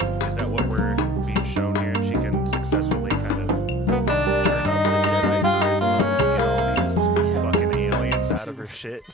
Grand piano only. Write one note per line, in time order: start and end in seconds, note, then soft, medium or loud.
0.00 0.32 F3 medium
0.00 0.33 F4 medium
0.40 0.72 B3 medium
0.40 0.72 B4 medium
0.78 0.94 A#3 medium
0.78 0.95 A#4 medium
0.98 1.14 D#3 medium
0.98 1.14 D#4 medium
1.16 1.49 G3 medium
1.16 1.49 G4 medium
1.56 1.88 D#4 medium
1.56 1.88 D#5 medium
1.94 2.10 A#3 medium
1.94 2.11 A#4 medium
2.13 2.30 D#4 medium
2.13 2.30 D#5 medium
2.33 2.65 G3 medium
2.33 2.65 G4 medium
2.72 2.88 D#3 medium
2.72 2.88 D#4 medium
2.91 3.07 A#3 medium
2.91 3.07 A#4 medium
3.10 3.42 D3 medium
3.10 3.42 D4 medium
3.49 3.81 F3 medium
3.49 3.81 F4 medium
3.88 4.04 A#3 medium
3.88 4.04 A#4 medium
4.06 4.23 D#3 medium
4.06 4.23 D#4 medium
4.06 4.23 D#5 medium
4.26 4.42 G3 medium
4.26 4.43 G4 medium
4.26 4.43 A#4 medium
4.46 4.78 D#3 medium
4.46 4.78 D#4 medium
4.46 4.78 D#5 medium
4.85 5.00 G3 medium
4.85 5.01 G4 medium
4.85 5.01 A#4 medium
5.04 5.36 G3 medium
5.04 5.36 G4 medium
5.04 5.36 A#4 medium
5.43 5.74 G3 medium
5.43 5.75 G4 medium
5.43 5.75 G5 medium
5.81 6.13 A#3 medium
5.81 6.13 A#4 medium
5.81 6.13 C#5 medium
6.20 6.51 G#3 medium
6.20 6.51 G#4 medium
6.20 6.52 G#5 medium
6.58 6.90 C4 medium
6.58 6.90 C5 medium
6.58 6.90 E5 medium
6.97 7.12 G#3 medium
6.97 7.12 G#4 medium
6.97 7.13 G#5 medium
7.15 7.31 G#3 medium
7.15 7.31 G#4 medium
7.15 7.32 G#5 medium
7.36 7.51 C4 medium
7.36 7.51 C5 medium
7.36 7.51 D#5 medium
7.54 7.86 G#3 medium
7.54 7.86 G#4 medium
7.54 7.86 G#5 medium
7.92 8.08 C4 medium
7.92 8.08 C5 medium
7.92 8.08 D#5 medium
8.12 8.38 C4 medium
8.12 8.38 C5 medium
8.12 8.38 D#5 medium